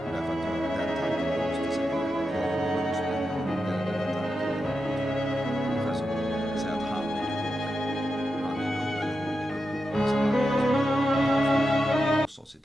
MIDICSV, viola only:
0, 0, Header, 1, 2, 480
1, 0, Start_track
1, 0, Key_signature, 4, "minor"
1, 0, Tempo, 762389
1, 31, Time_signature, 6, 3, 24, 8
1, 2432, Tempo, 798935
1, 3392, Tempo, 867052
1, 4352, Tempo, 910470
1, 5792, Tempo, 797872
1, 7192, End_track
2, 0, Start_track
2, 0, Title_t, "Viola"
2, 0, Program_c, 0, 41
2, 31, Note_on_c, 0, 68, 57
2, 1442, Note_off_c, 0, 68, 0
2, 1465, Note_on_c, 0, 69, 66
2, 2164, Note_off_c, 0, 69, 0
2, 2189, Note_on_c, 0, 68, 58
2, 4329, Note_off_c, 0, 68, 0
2, 4349, Note_on_c, 0, 68, 56
2, 5656, Note_off_c, 0, 68, 0
2, 5791, Note_on_c, 0, 56, 92
2, 6035, Note_on_c, 0, 59, 98
2, 6044, Note_off_c, 0, 56, 0
2, 6281, Note_on_c, 0, 61, 87
2, 6290, Note_off_c, 0, 59, 0
2, 7001, Note_on_c, 0, 63, 100
2, 7010, Note_off_c, 0, 61, 0
2, 7192, Note_off_c, 0, 63, 0
2, 7192, End_track
0, 0, End_of_file